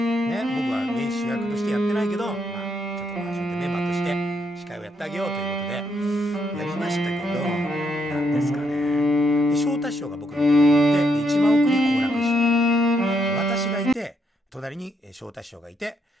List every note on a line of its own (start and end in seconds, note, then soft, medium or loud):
0.00 0.38 A#3 medium
0.43 0.88 C4 medium
0.88 1.34 A#3 medium
1.34 2.25 G#3 medium
2.25 3.14 G3 medium
3.16 4.75 F3 medium
4.98 5.85 G3 medium
5.89 6.33 G#3 medium
6.34 6.56 G3 medium
6.56 6.78 D#3 medium
6.79 7.22 F3 medium
7.22 7.45 G3 medium
7.45 7.68 F3 medium
7.67 8.11 D#3 medium
8.11 8.34 D3 medium
8.33 8.57 C3 medium
8.55 10.12 D3 medium
10.34 11.19 D3 medium
10.34 11.19 D4 medium
11.22 11.66 D4 medium
11.67 12.10 C4 medium
12.12 12.98 A#3 medium
12.99 13.86 G3 medium
13.87 13.93 C4 medium